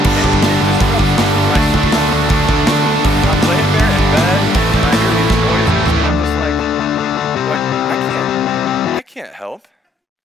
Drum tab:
CC |x---------------|----------------|----------------|----------------|
HH |----o---o---o---|o---o---o---o---|o---o---o---o---|o---o-----------|
SD |----o-------o---|----o-------o---|----o-------o---|----o---o-------|
T2 |----------------|----------------|----------------|------------o---|
FT |----------------|----------------|----------------|--------------o-|
BD |o-oo----o-o-----|o-oo----o-o-----|o-oo----o-o-----|o-oo----o-------|

CC |----------------|----------------|
HH |----------------|----------------|
SD |----------------|----------------|
T2 |----------------|----------------|
FT |----------------|----------------|
BD |----------------|----------------|